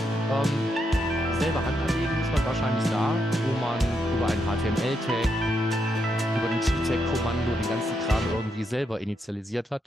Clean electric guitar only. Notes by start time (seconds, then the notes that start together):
Already playing: A4
0.76 B5
0.94 A5
1.10 G5
1.25 E5
1.42 A5
1.58 G5
1.74 E5
1.89 D5
2.05 G5
2.22 E5
2.37 E5
5.09 B5
5.26 A5
5.42 G5
5.57 E5
5.73 A5
5.88 G5
6.04 E5
6.20 E5
6.36 G5
6.51 E5
6.67 E5
8.10 E5